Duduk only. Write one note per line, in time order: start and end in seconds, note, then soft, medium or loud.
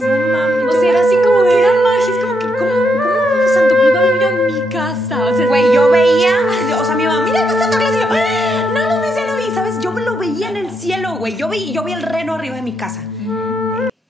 0.00 0.66 C5 medium
0.65 2.36 B4 medium
2.34 2.56 A4 medium
2.55 2.73 C5 medium
2.71 2.87 B4 medium
2.85 3.01 C5 medium
2.99 3.17 D5 medium
3.15 3.34 C#5 medium
3.34 4.80 C5 medium
5.12 6.45 B4 medium
6.44 10.43 A4 medium
13.22 13.82 A4 medium
13.81 13.90 C5 soft